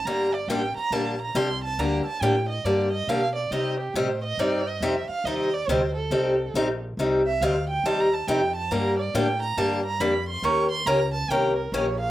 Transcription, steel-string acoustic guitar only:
X:1
M:4/4
L:1/8
Q:"Swing" 1/4=139
K:Gm
V:1 name="Steel-string acoustic guitar"
[D,G,B,DG] z [D,G,B,DG] z [D,G,B,DG] z [D,G,B,DG] z | [D,G,B,DG] z [D,G,B,DG] z [D,G,B,DG] z [D,G,B,DG] z | [C,G,CEG] z [C,G,CEG] z [C,G,CEG] z [C,G,CEG] z | [C,G,CEG] z [C,G,CEG] z [C,G,CEG] z [C,G,CEG] z |
[C,G,CEG] z [C,G,CEG] z [C,G,CEG] z [C,G,CEG] z | [D,G,B,DG] z [D,G,B,DG] z [D,G,B,DG] z [D,G,B,DG] z | [E,B,_DGB] z [E,B,DGB] z [E,B,DGB] z [E,B,DGB] z |]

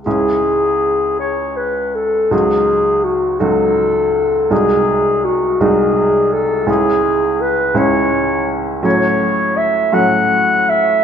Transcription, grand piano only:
X:1
M:6/8
L:1/8
Q:3/8=55
K:C#m
V:1 name="Grand piano"
[C,,G,CE]6 | [C,,F,DF]3 [C,,F,DF]3 | [^B,,,G,DF]3 [B,,,G,DF]3 | [C,,G,CE]3 [C,,G,CE]3 |
[K:F#dor] [A,,F,CF]3 [A,,F,CF]3 |]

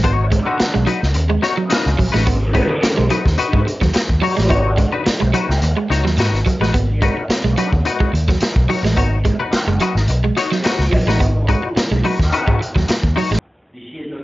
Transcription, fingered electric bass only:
X:1
M:4/4
L:1/16
Q:1/4=108
K:G#m
V:1 name="Fingered electric bass" clef=bass
G,,,3 z2 B,,, z C,, D,,2 z3 C,, A,,, =A,,, | G,,,3 z2 B,,, z D,, z G,, z D,, z D,, z =A,,, | G,,,3 z2 B,,, z C,, D,, z C,, D,, G,, G,,, z =A,,, | G,,,3 z2 B,,, z D,, z2 D,,2 z B,,, z =A,,, |
G,,,3 z2 F,,, z G,,, B,,,2 z3 C,, A,,, =A,,, | G,,,3 z2 B,,, z D,, z G,, z D,, z D,, z =A,,, |]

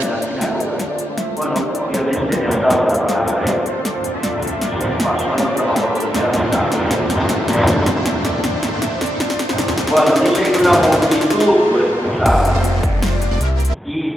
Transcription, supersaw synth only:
X:1
M:4/4
L:1/16
Q:1/4=157
K:F
V:1 name="Supersaw synth"
[A,CDFc]3 [A,CDFc]3 [A,CDFA]2 [A,CDFc]3 [A,CDFd]3 [B,CEGd]2 | [B,CEGc]3 [B,CEGc]3 [B,CEGB]2 [B,CEGc]3 [B,CEGd]3 [B,CEGd]2 | [CDFAd]3 [CDFAd]3 [CDFAc]2 [CDFAd]3 [CDFAe]3 [CDFAe]2 | [B,DFGd]3 [B,DFGd]3 [B,DFGc]2 [B,DFGd]3 [B,DFGe]3 [B,DFGe]2 |
[A,CDFc]3 [A,CDFc]3 [A,CDFA]2 [A,CDFc]3 [A,CDFc]3 [A,CDEA]2 | [A,CDEc]3 [A,CDEc]3 [A,CDEA]2 [A,CDEc]3 [A,CDEc]3 [A,CDEA]2 | [A,CDFc]3 [A,CDFc] [A,CDFc]3 [A,CDFc] [A,CDFc]3 [A,CDFc] [A,CDFc]3 [A,CDFc] | [A,CDFc]2 [A,CDFc]2 [A,CDFc]2 [A,CDFc]2 z8 |
[A,CDFc]3 [A,CDFc]3 [A,CDFA]2 [A,CDFc]3 [A,CDFd] [B,CEGB]4 |]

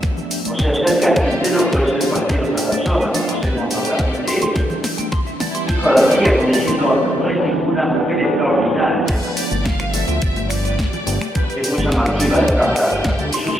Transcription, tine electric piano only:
X:1
M:4/4
L:1/16
Q:1/4=106
K:Gmix
V:1 name="Tine electric piano"
[F,A,B,D]6 [F,A,B,D] [F,A,B,F]6- [F,A,B,F] [F,A,B,D] z | [F,A,B,D] z4 z [F,A,B,D] [F,A,B,E] z8 | [E,G,D]6 [E,G,B,D] [E,G,B,G] [E,G,]6 [E,G,B,D] [E,G,B,G] | [E,G,B,D]4 [E,G,B,D]4 [E,G,B,D]2 [E,G,B,D]2 [E,G,B,D]2 [E,G,B,D]2 |
z6 [F,A,B,D] [F,A,B,F]6- [F,A,B,F] [F,A,B,D] z | [F,A,B,D] z4 z [F,A,B,D] [F,A,B,E] z8 |]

